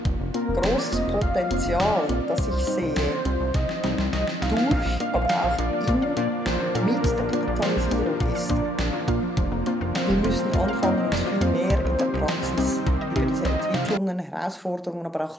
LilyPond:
<<
  \new Staff \with { instrumentName = "Analog synth lead" } { \time 4/4 \key bes \major \tempo 4 = 103 r8 bes'8 c''16 d''16 ees''8 f''4 d''4 | c''4 c''4 ees''4 ees''8 f''8~ | f''8 f''4 d''4 d''8 c''8 bes'8~ | bes'8 d''8 c''8 bes'8 d''4. r8 |
r4 c''4 f''8 ees''8 d''8 c''8~ | c''2~ c''8 r8 ees''8 f''8 | }
  \new Staff \with { instrumentName = "Synth arpeggio sound" } { \time 4/4 \key bes \major r1 | r1 | f16 bes16 d'16 f'16 f''16 r16 bes16 d'16 f'16 f''16 f16 r16 d'16 f'16 f''16 f16 | f16 bes16 d'16 f'16 f''16 r16 bes16 d'16 f'16 f''16 f16 r16 d'16 f'16 f''16 f16 |
f16 bes16 c'16 f'16 f''16 r16 bes16 c'16 f'16 f''16 f16 r16 c'16 f'16 f''16 f16 | ees16 g16 c'16 ees'16 ees''16 r16 g16 c'16 ees'16 ees''16 ees16 r16 c'16 ees'16 ees''16 ees16 | }
  \new Staff \with { instrumentName = "Synth pluck" } { \time 4/4 \key bes \major r8 <bes c' f'>16 r8. <bes c' f'>16 r8. <bes c' f'>16 r8. <bes c' f'>16 r16 | r8 <g c' ees'>16 r8. <g c' f'>16 r8. <g c' ees'>16 r8. <g c' ees'>16 r16 | r8 <bes d' f'>16 r8. <bes d' f'>16 r8. <bes d' f'>16 r8. <bes d' f'>16 r16 | r8 <bes d' f'>16 r8. <bes d' g'>16 r8. <bes d' f'>16 r8. <bes d' f'>16 r16 |
r8 <bes c' f'>16 r8. <bes c' f'>16 r8. <bes c' ees'>16 r8. <bes c' f'>16 r16 | r8 <c' ees' g'>16 r8. <c' ees' g'>16 r8. <c' ees' g'>16 r8. <c' ees' g'>16 r16 | }
  \new Staff \with { instrumentName = "Analog synth pad" } { \time 4/4 \key bes \major << { r1 | r1 | <bes d'>1~ | <bes d'>1 |
<bes c'>1 | <g c'>1 | } \\ { r1 | r1 | f1~ | f1~ |
f1 | ees1 | } >> }
  \new Staff \with { instrumentName = "Analog synth bass" } { \clef bass \time 4/4 \key bes \major f,,16 f,,16 r16 f,,16 f,,16 r16 f,,16 f,,16 f,,16 r16 f,,16 f,,16 f,,16 r16 bes,,16 r16 | c,16 c,16 r16 c,16 c,16 r16 c,16 c,16 c,16 r16 c,16 c,16 c,16 r16 c,16 r16 | bes,,16 bes,,16 r16 bes,,16 r16 bes,,16 bes,,16 r16 bes,,16 r16 bes,16 r16 bes,,16 r16 bes,16 r16 | bes,,16 bes,,16 r16 bes,,16 r16 bes,,16 bes,,16 r16 bes,,16 r16 bes,16 r16 bes,,16 r16 bes,16 r16 |
f,,16 f,,16 r16 f,,16 r16 f,,16 f,,16 r16 f,,16 r16 f,16 r16 f,,16 r16 f,16 r16 | c,16 c,16 r16 c,16 r16 c,16 c,16 r16 c,16 r16 c16 r16 c,16 r16 c16 r16 | }
  \new DrumStaff \with { instrumentName = "Drums" } \drummode { \time 4/4 <hh bd>8 hh8 <hh sn>8 hh8 <hh bd>8 hh8 <hh sn>8 hh8 | <hh bd>8 hh8 <hh sn>8 hh8 <hh bd sn>16 sn16 <hh sn>16 sn16 <hh sn>16 sn16 <hh sn>16 sn16 | <hh bd>8 hh8 <hh sn>8 hh8 <hh bd>8 hh8 <hh sn>8 hh8 | <hh bd>8 hh8 <hh sn>8 hh8 <hh bd>8 <hh bd>8 <hh sn>8 <hh bd>8 |
<hh bd>8 hh8 <hh sn>8 hh8 <hh bd>8 hh8 <hh sn>8 hh8 | <hh bd>8 hh8 <hh sn>8 hh8 <hh bd>8 <hh bd>8 <hh sn>8 <hh sn>16 sn16 | }
>>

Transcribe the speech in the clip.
großes Potenzial, das ich sehe, durch, aber auch in, mit der Digitalisierung ist, wir müssen anfangen, uns viel mehr in der Praxis über diese Entwicklungen, Herausforderungen, aber auch